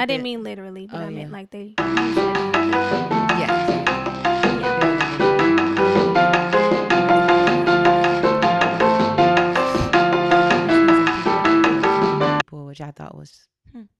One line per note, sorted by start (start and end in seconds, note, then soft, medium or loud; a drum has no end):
1.78 2.31 C2 medium
1.78 2.09 E3 medium
1.78 2.09 E4 medium
1.78 high bongo medium
1.78 high conga soft
1.78 high timbale medium
1.78 long guiro medium
1.97 high bongo soft
1.97 high conga soft
1.97 high timbale medium
1.97 claves medium
2.15 2.47 G3 medium
2.15 2.47 G4 medium
2.15 high bongo medium
2.15 high conga medium
2.15 short guiro medium
2.35 2.88 G2 medium
2.35 high bongo soft
2.35 high conga soft
2.35 high timbale medium
2.35 short guiro medium
2.54 2.69 E4 medium
2.54 2.70 E5 medium
2.54 high bongo medium
2.54 high conga soft
2.54 high timbale medium
2.54 long guiro medium
2.54 claves medium
2.73 3.04 B3 medium
2.73 3.04 B4 medium
2.73 high bongo soft
2.73 high conga soft
2.73 high timbale medium
2.91 3.81 F2 medium
2.91 high bongo soft
2.91 low bongo medium
2.91 high conga medium
2.91 short guiro medium
3.11 3.42 A3 medium
3.11 3.42 A4 medium
3.11 high conga medium
3.11 short guiro medium
3.29 high bongo medium
3.29 high conga soft
3.29 high timbale medium
3.29 long guiro medium
3.29 claves medium
3.48 3.80 F4 medium
3.48 3.80 F5 medium
3.48 high bongo soft
3.48 high conga soft
3.48 high timbale medium
3.68 high bongo medium
3.68 high conga medium
3.68 short guiro medium
3.87 4.40 C2 medium
3.87 4.18 C4 medium
3.87 4.18 C5 medium
3.87 high bongo soft
3.87 high conga soft
3.87 high timbale medium
3.87 short guiro medium
3.87 claves medium
4.06 high bongo medium
4.06 high conga soft
4.06 long guiro medium
4.24 4.56 F4 medium
4.24 4.56 F5 medium
4.24 high bongo soft
4.24 high conga soft
4.24 high timbale medium
4.43 5.33 C2 medium
4.43 high bongo soft
4.43 low bongo medium
4.43 high conga medium
4.43 high timbale medium
4.43 low timbale medium
4.43 short guiro medium
4.43 claves medium
4.63 4.79 B3 medium
4.63 4.79 B4 medium
4.63 high conga soft
4.63 short guiro medium
4.81 5.13 E3 medium
4.81 5.13 E4 medium
4.81 5.13 E5 medium
4.81 high bongo medium
4.81 high conga soft
4.81 high timbale medium
4.81 long guiro medium
5.01 high bongo soft
5.01 high conga soft
5.01 high timbale medium
5.01 claves medium
5.19 5.35 G3 medium
5.19 5.36 G4 medium
5.19 5.36 B4 medium
5.19 high bongo medium
5.19 high conga medium
5.19 short guiro medium
5.39 5.92 G2 loud
5.39 5.70 E3 medium
5.39 5.70 E4 medium
5.39 5.70 E5 medium
5.39 high bongo soft
5.39 high conga soft
5.39 high timbale medium
5.39 short guiro medium
5.58 high bongo medium
5.58 high conga soft
5.58 low conga medium
5.58 high timbale medium
5.58 long guiro medium
5.58 claves medium
5.76 6.08 G3 medium
5.76 6.08 G4 medium
5.76 6.09 B4 medium
5.76 high bongo soft
5.76 high conga soft
5.76 high timbale medium
5.95 6.84 F2 medium
5.95 high bongo soft
5.95 low bongo medium
5.95 high conga medium
5.95 low timbale medium
5.95 short guiro medium
6.15 6.46 F3 medium
6.15 6.46 F4 medium
6.15 6.46 F5 medium
6.15 high conga medium
6.15 short guiro medium
6.33 high bongo medium
6.33 high conga soft
6.33 high timbale medium
6.33 long guiro medium
6.33 claves medium
6.53 6.84 G#3 medium
6.53 6.84 G#4 medium
6.53 6.84 C5 medium
6.53 high bongo soft
6.53 high conga soft
6.53 high timbale medium
6.71 high bongo medium
6.71 high conga medium
6.71 short guiro medium
6.90 7.26 C2 loud
6.90 7.06 F3 medium
6.90 7.06 F4 medium
6.90 7.06 F5 medium
6.90 high bongo soft
6.90 high conga soft
6.90 high timbale medium
6.90 short guiro medium
6.90 claves medium
7.09 7.25 F3 medium
7.09 7.25 F4 medium
7.09 7.25 F5 medium
7.09 high bongo medium
7.09 high conga soft
7.09 long guiro medium
7.28 7.46 C2 medium
7.28 7.59 F3 medium
7.28 7.59 F4 medium
7.28 7.59 F5 medium
7.28 high bongo soft
7.28 high conga soft
7.28 high timbale medium
7.47 8.36 D2 medium
7.47 high bongo soft
7.47 low bongo medium
7.47 high conga medium
7.47 high timbale medium
7.47 short guiro medium
7.47 claves medium
7.66 7.82 F3 medium
7.66 7.82 F4 medium
7.66 7.82 F5 medium
7.66 high conga soft
7.66 short guiro medium
7.85 8.16 F3 medium
7.85 8.17 F4 medium
7.85 8.17 F5 medium
7.85 high bongo medium
7.85 high conga soft
7.85 high timbale medium
7.85 long guiro medium
8.04 high bongo soft
8.04 high conga soft
8.04 high timbale medium
8.04 claves medium
8.23 8.39 A3 medium
8.23 8.39 A4 medium
8.23 8.39 C5 medium
8.23 high bongo medium
8.23 high conga medium
8.23 short guiro medium
8.42 8.95 A1 loud
8.42 8.73 F3 medium
8.42 8.74 F4 medium
8.42 8.74 F5 medium
8.42 high bongo soft
8.42 high conga soft
8.42 high timbale medium
8.42 short guiro medium
8.61 high bongo medium
8.61 high conga soft
8.61 low conga medium
8.61 high timbale medium
8.61 long guiro medium
8.61 claves medium
8.80 9.11 A3 medium
8.80 9.11 A4 medium
8.80 9.11 C5 medium
8.80 high bongo soft
8.80 high conga soft
8.80 high timbale medium
8.99 9.88 G1 loud
8.99 high bongo soft
8.99 low bongo medium
8.99 high conga medium
8.99 short guiro medium
9.18 9.49 F3 medium
9.18 9.49 F4 medium
9.18 9.49 F5 medium
9.18 high conga medium
9.18 short guiro medium
9.37 high bongo medium
9.37 high conga soft
9.37 high timbale medium
9.37 long guiro medium
9.37 claves medium
9.55 9.86 C4 medium
9.55 9.87 C5 medium
9.55 9.87 D5 medium
9.55 high bongo soft
9.55 high conga soft
9.55 high timbale medium
9.75 high bongo medium
9.75 high conga medium
9.75 short guiro medium
9.93 10.47 D2 medium
9.93 10.09 F3 medium
9.93 10.09 F4 medium
9.93 10.09 F5 medium
9.93 high bongo soft
9.93 high conga soft
9.93 high timbale medium
9.93 short guiro medium
9.93 claves medium
10.12 10.28 F3 medium
10.12 10.28 F4 medium
10.12 10.28 F5 medium
10.12 high bongo medium
10.12 high conga soft
10.12 long guiro medium
10.30 10.62 F3 medium
10.30 10.62 F4 medium
10.30 10.62 F5 medium
10.30 high bongo soft
10.30 high conga soft
10.30 high timbale medium
10.50 11.39 A1 medium
10.50 high bongo soft
10.50 low bongo medium
10.50 high conga medium
10.50 high timbale medium
10.50 short guiro medium
10.50 claves medium
10.68 10.84 E3 medium
10.68 10.84 E4 medium
10.68 10.85 E5 medium
10.68 high conga soft
10.68 short guiro medium
10.87 11.19 E3 medium
10.87 11.19 E4 medium
10.87 11.19 E5 medium
10.87 high bongo medium
10.87 high conga soft
10.87 high timbale medium
10.87 long guiro medium
11.07 high bongo soft
11.07 high conga soft
11.07 high timbale medium
11.07 claves medium
11.25 11.41 G3 medium
11.25 11.41 G4 medium
11.25 11.42 A4 medium
11.25 high bongo medium
11.25 high conga medium
11.25 short guiro medium
11.44 11.98 A2 medium
11.44 11.75 E3 medium
11.44 11.76 E4 medium
11.44 11.76 E5 medium
11.44 high bongo soft
11.44 high conga soft
11.44 high timbale medium
11.44 short guiro medium
11.64 high bongo medium
11.64 high conga soft
11.64 low conga medium
11.64 high timbale medium
11.64 long guiro medium
11.64 claves medium
11.82 12.14 G3 medium
11.82 12.14 G4 medium
11.82 12.14 A4 medium
11.82 high bongo soft
11.82 high conga soft
11.82 high timbale medium
12.01 12.41 D2 medium
12.01 high bongo soft
12.01 low bongo medium
12.01 high conga medium
12.01 short guiro medium
12.20 12.41 D3 medium
12.20 12.41 D4 medium
12.20 12.41 D5 medium
12.20 high conga medium
12.20 short guiro medium